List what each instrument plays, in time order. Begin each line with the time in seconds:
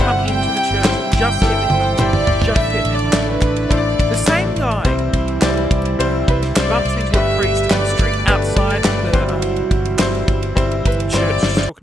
0.00 fingered electric bass G1, grand piano G2 E4 G4 C5, french horn section C3 C4, analog synth pad C3 G3 E4, violin section F#5
0.28 violin section G5, ride
0.57 ride
0.70 fingered electric bass G1
0.84 grand piano E4 G4 C5, snare, clap, ride
1.12 fingered electric bass G1, violin section G5, kick, clap, ride
1.41 fingered electric bass G1, grand piano E4 G4 A4, kick, snare
1.70 fingered electric bass G1, violin section C5, high tom
1.98 fingered electric bass G1, french horn section E3 E4, grand piano E4 G4 C5, violin section D5, clap, mid tom
2.13 mid tom
2.27 fingered electric bass G1, floor tom
2.42 floor tom
2.55 fingered electric bass A1, grand piano A2 A3 D4 E4 D5, french horn section D3 D4, analog synth pad D3 A3 E4, violin section E5, kick, ride
2.70 ride
2.84 fingered electric bass A1, ride
2.95 violin section D5, ride
3.12 fingered electric bass A1, grand piano A3 D4 E4 D5, snare, clap, ride
3.33 violin section B4
3.41 fingered electric bass A1, kick, clap, ride
3.56 ride
3.70 fingered electric bass A1, grand piano A3 D4 E4 C5, violin section D5, kick, ride
3.77 grand piano D5
3.99 fingered electric bass A1, kick, ride
4.14 snare, ride
4.27 fingered electric bass A1, grand piano A3 D4 E4 D5, snare, clap, ride
4.56 fingered electric bass A1, ride
4.71 ride
4.85 fingered electric bass C2, grand piano C3 G3 C4 E4 C5, analog synth pad C3 G3 E4, french horn section E3 E4, kick, ride
4.99 ride
5.13 fingered electric bass C2, kick, ride
5.28 ride
5.42 fingered electric bass C2, grand piano G3 C4 E4 D5, snare, clap, ride
5.57 ride
5.71 fingered electric bass C2, kick, ride
5.85 ride
5.99 fingered electric bass C2, grand piano G3 C4 E4 C5, ride
6.28 fingered electric bass C2, violin section B4, kick, ride
6.43 snare, ride
6.56 fingered electric bass C2, grand piano G3 C4 E4 C5, violin section D5, snare, clap, ride
6.85 fingered electric bass C2, ride
7.00 ride
7.13 fingered electric bass G1, grand piano G2 A3 D4 G4 B4, analog synth pad B2 A3 G4, french horn section G3 G4, violin section E5, kick, ride
7.42 fingered electric bass G1, ride
7.57 ride
7.70 fingered electric bass G1, grand piano A3 D4 G4 B4, violin section D5, snare, clap, ride
7.99 fingered electric bass G1, kick, clap, ride
8.13 ride
8.27 fingered electric bass G1, grand piano A3 D4 G4 D5, french horn section A3 A4, violin section B4, kick, ride
8.42 ride
8.56 fingered electric bass G1, violin section D5, kick, ride
8.70 ride
8.84 fingered electric bass G1, grand piano A3 D4 G4 B4, snare, clap, ride
9.13 fingered electric bass G1, grand piano G2 G3 C4 E4 C5, analog synth pad C3 E3 E4, french horn section F#3 F#4, kick, ride
9.29 ride
9.42 ride
9.56 ride
9.71 fingered electric bass G1, kick, ride
9.85 ride
9.99 fingered electric bass G1, grand piano G3 C4 E4 C5, snare, clap, ride
10.15 ride
10.28 fingered electric bass G1, kick, ride
10.43 ride
10.55 fingered electric bass G1, grand piano G3 C4 E4 C5, kick, ride
10.71 ride
10.85 fingered electric bass G1, french horn section E3 E4, violin section B4, kick, ride
11.00 ride
11.13 fingered electric bass G1, grand piano G3 C4 E4 C5, violin section D5, snare, clap
11.43 fingered electric bass G1, snare
11.57 snare